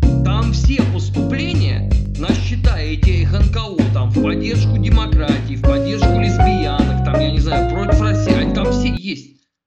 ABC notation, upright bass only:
X:1
M:4/4
L:1/16
Q:"Swing 16ths" 1/4=80
K:Abmix
V:1 name="Upright bass" clef=bass
C,,3 z =G,,,4 G,,,4 _G,,,4 | F,,,3 z A,,,2 G,,,2 A,,,2 B,,,2 =A,,,4 | A,,,4 C,,4 B,,,2 A,,,2 =G,,,4 |]